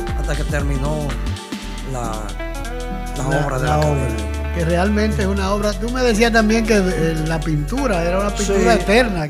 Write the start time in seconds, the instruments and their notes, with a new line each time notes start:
Already playing: string section G4 D5, soft synth lead G5
0.00 analog synth bass D1, synth stab G3 A#3 F4 A4
0.08 kick, clap, closed hi-hat, cabasa
0.22 string section A5, closed hi-hat, high bongo, cabasa
0.34 analog synth bass G1, open hi-hat
0.49 kick, closed hi-hat, low conga, cabasa
0.59 kick, closed hi-hat, high bongo, cabasa
0.75 analog synth bass G1, closed hi-hat, high conga, cabasa
0.85 synth stab G3 A#3 F4 A4, open hi-hat
1.00 analog synth bass G1, closed hi-hat, high conga, cabasa
1.11 clap, closed hi-hat, high bongo, cabasa
1.26 analog synth bass G2, snare, closed hi-hat, cabasa
1.36 open hi-hat
1.52 snare, closed hi-hat, high bongo, cabasa
1.62 analog synth bass E1, string section E4, closed hi-hat, cabasa
1.78 closed hi-hat, cabasa
1.85 string section F#5
1.97 string section B4
2.03 synth stab E3 G3 D4 F#4, cabasa
2.13 closed hi-hat, cabasa
2.29 closed hi-hat, cabasa
2.39 tenor saxophone E4
2.55 tenor saxophone C#4, closed hi-hat, cabasa
2.65 tenor saxophone B3, closed hi-hat, cabasa
2.80 closed hi-hat, cabasa
2.90 synth stab E3 G3 D4 F#4
3.07 cabasa
3.16 closed hi-hat, cabasa
3.32 closed hi-hat, cabasa
3.58 cabasa
3.67 analog synth bass D2, tenor saxophone A3, string section D4, closed hi-hat, cabasa
3.83 string section A4, closed hi-hat, cabasa
4.04 string section E5
4.08 synth stab C4 D4 E4 F4, cabasa
4.18 closed hi-hat, cabasa
4.34 closed hi-hat, cabasa
4.44 tenor saxophone A3
4.60 closed hi-hat, cabasa
4.70 closed hi-hat, cabasa
4.85 closed hi-hat, cabasa
4.95 synth stab C4 D4 E4 F4
5.12 cabasa
5.21 closed hi-hat, cabasa
5.37 closed hi-hat, cabasa
5.47 analog synth bass F#1, string section F#4
5.63 cabasa
5.72 string section C#5, closed hi-hat, cabasa
5.88 closed hi-hat, cabasa
5.95 string section G#5
6.13 synth stab F#3 A3 E4 G#4, cabasa
6.24 closed hi-hat, cabasa
6.39 closed hi-hat, cabasa
6.49 tenor saxophone E4
6.65 tenor saxophone C#4, closed hi-hat, cabasa
6.75 tenor saxophone B3, closed hi-hat, cabasa
6.91 closed hi-hat, cabasa
7.00 synth stab F#3 A3 E4 G#4
7.17 cabasa
7.26 closed hi-hat, cabasa
7.42 closed hi-hat, cabasa
7.68 cabasa
7.77 analog synth bass G1, tenor saxophone A#3, string section G4, closed hi-hat, cabasa
7.93 closed hi-hat, cabasa
8.02 string section D5
8.19 synth stab G3 A#3 F4 A4, cabasa
8.29 closed hi-hat, cabasa
8.38 string section A5
8.44 closed hi-hat, cabasa
8.54 tenor saxophone A#3
8.70 closed hi-hat, cabasa
8.80 closed hi-hat, cabasa
8.96 closed hi-hat, cabasa
9.06 synth stab G3 A#3 F4 A4